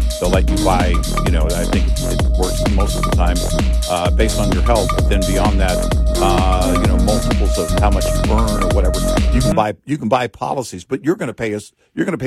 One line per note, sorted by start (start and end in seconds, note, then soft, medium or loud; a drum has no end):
0.00 9.52 D#5 medium
0.00 closed hi-hat soft
0.00 tambourine soft
0.10 open hi-hat medium
0.10 tambourine medium
0.24 0.55 F1 medium
0.24 closed hi-hat medium
0.24 tambourine soft
0.33 kick loud
0.33 closed hi-hat medium
0.33 tambourine soft
0.48 0.53 D#4 medium
0.48 snare soft
0.48 closed hi-hat soft
0.48 tambourine soft
0.57 1.02 F1 medium
0.57 0.66 D#4 medium
0.57 open hi-hat loud
0.57 tambourine medium
0.71 0.77 A#3 medium
0.71 closed hi-hat soft
0.71 tambourine soft
0.80 0.89 A#3 medium
0.80 kick loud
0.80 snare loud
0.80 closed hi-hat medium
0.80 tambourine soft
0.94 closed hi-hat soft
0.94 tambourine soft
0.94 high woodblock medium
1.03 1.25 D#1 medium
1.03 open hi-hat medium
1.03 tambourine medium
1.17 closed hi-hat soft
1.17 tambourine soft
1.17 high woodblock medium
1.26 1.48 F1 medium
1.26 kick loud
1.26 closed hi-hat medium
1.26 tambourine soft
1.41 closed hi-hat soft
1.50 1.95 F1 medium
1.50 open hi-hat loud
1.50 tambourine medium
1.64 closed hi-hat medium
1.64 tambourine soft
1.73 kick loud
1.73 snare loud
1.73 closed hi-hat medium
1.73 tambourine soft
1.88 tambourine soft
1.96 2.18 F1 medium
1.96 open hi-hat loud
1.96 tambourine medium
2.10 closed hi-hat medium
2.10 tambourine soft
2.19 2.31 F1 loud
2.19 kick loud
2.19 closed hi-hat medium
2.19 tambourine soft
2.34 2.78 F1 medium
2.34 tambourine soft
2.43 open hi-hat loud
2.43 tambourine medium
2.57 closed hi-hat soft
2.57 tambourine soft
2.66 kick loud
2.66 snare loud
2.66 closed hi-hat medium
2.66 tambourine soft
2.80 3.11 F1 medium
2.80 closed hi-hat soft
2.80 tambourine soft
2.80 high woodblock medium
2.89 open hi-hat loud
2.89 tambourine medium
3.03 closed hi-hat soft
3.03 tambourine soft
3.03 high woodblock medium
3.12 3.48 F1 medium
3.12 kick loud
3.12 closed hi-hat medium
3.12 tambourine soft
3.27 closed hi-hat soft
3.27 tambourine soft
3.36 open hi-hat loud
3.36 tambourine medium
3.50 3.71 D#1 medium
3.50 closed hi-hat medium
3.50 tambourine soft
3.59 kick loud
3.59 snare loud
3.59 closed hi-hat medium
3.73 closed hi-hat soft
3.73 tambourine soft
3.82 open hi-hat medium
3.82 tambourine medium
3.96 closed hi-hat soft
3.96 tambourine soft
4.05 kick loud
4.05 closed hi-hat medium
4.05 tambourine soft
4.20 4.64 F1 loud
4.20 snare soft
4.20 closed hi-hat soft
4.20 tambourine soft
4.29 open hi-hat loud
4.29 tambourine medium
4.43 closed hi-hat soft
4.43 tambourine soft
4.52 kick loud
4.52 snare loud
4.52 closed hi-hat medium
4.66 4.87 G#1 medium
4.66 closed hi-hat soft
4.66 tambourine soft
4.66 high woodblock medium
4.75 open hi-hat medium
4.75 tambourine medium
4.89 4.97 F1 medium
4.89 closed hi-hat soft
4.89 tambourine soft
4.89 high woodblock medium
4.98 5.20 F1 medium
4.98 kick loud
4.98 closed hi-hat medium
4.98 tambourine soft
5.13 closed hi-hat soft
5.22 5.67 F1 loud
5.22 open hi-hat loud
5.22 tambourine medium
5.36 closed hi-hat soft
5.36 tambourine soft
5.45 kick loud
5.45 snare loud
5.45 closed hi-hat medium
5.60 tambourine soft
5.68 5.90 F1 medium
5.68 open hi-hat medium
5.68 tambourine medium
5.82 closed hi-hat soft
5.82 tambourine soft
5.91 6.03 F1 medium
5.91 kick loud
5.91 closed hi-hat medium
5.91 tambourine soft
6.06 6.50 F1 loud
6.06 tambourine soft
6.15 6.36 F4 medium
6.15 open hi-hat loud
6.15 tambourine medium
6.29 closed hi-hat soft
6.29 tambourine soft
6.38 kick loud
6.38 snare loud
6.38 closed hi-hat medium
6.52 6.83 F1 medium
6.52 closed hi-hat soft
6.52 tambourine soft
6.52 high woodblock medium
6.61 6.82 C4 medium
6.61 open hi-hat medium
6.61 tambourine medium
6.75 closed hi-hat soft
6.75 tambourine soft
6.75 high woodblock medium
6.84 7.20 F1 medium
6.84 7.06 A#3 medium
6.84 kick loud
6.84 closed hi-hat medium
6.84 tambourine soft
6.99 closed hi-hat soft
6.99 tambourine soft
7.08 7.17 A#3 medium
7.08 open hi-hat loud
7.08 tambourine medium
7.22 7.43 D#1 medium
7.22 7.28 A#3 medium
7.22 closed hi-hat medium
7.22 tambourine soft
7.31 kick loud
7.31 snare loud
7.31 closed hi-hat medium
7.45 closed hi-hat soft
7.45 tambourine soft
7.54 open hi-hat medium
7.54 tambourine medium
7.68 7.99 F1 medium
7.68 closed hi-hat soft
7.68 tambourine soft
7.78 kick loud
7.78 closed hi-hat medium
7.78 tambourine soft
7.92 snare soft
7.92 closed hi-hat soft
7.92 tambourine soft
8.01 8.46 F1 medium
8.01 open hi-hat loud
8.01 tambourine medium
8.15 closed hi-hat soft
8.15 tambourine soft
8.24 kick loud
8.24 snare loud
8.24 closed hi-hat medium
8.38 closed hi-hat soft
8.38 tambourine soft
8.38 high woodblock medium
8.47 8.69 D#1 loud
8.47 open hi-hat medium
8.47 tambourine medium
8.61 closed hi-hat soft
8.61 tambourine soft
8.61 high woodblock medium
8.71 8.92 F1 medium
8.71 kick loud
8.71 closed hi-hat medium
8.71 tambourine soft
8.85 closed hi-hat soft
8.94 9.39 F1 loud
8.94 open hi-hat loud
8.94 tambourine medium
9.08 closed hi-hat medium
9.08 tambourine soft
9.17 kick loud
9.17 snare loud
9.17 closed hi-hat medium
9.17 tambourine soft
9.32 tambourine soft
9.40 9.52 F1 medium
9.40 open hi-hat medium
9.40 tambourine medium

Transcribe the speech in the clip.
they'll let you buy you know I think it, it works most of the time uh, based on your health, but then beyond that, uh, you know multiples of how much you earn or whatever you Mhm. can buy you can buy policies, but you're going to pay us you're going to